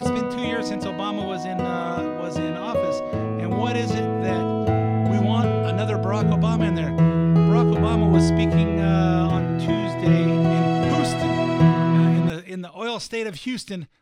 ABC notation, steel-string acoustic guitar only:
X:1
M:4/4
L:1/8
Q:"Swing 16ths" 1/4=78
K:Alyd
V:1 name="Steel-string acoustic guitar"
B, D D F B, D D c | A,, B, A, E A,, B, A,2 | E,, E E, G E,, E E,2 | B,, E E, F B,, E E,2 |]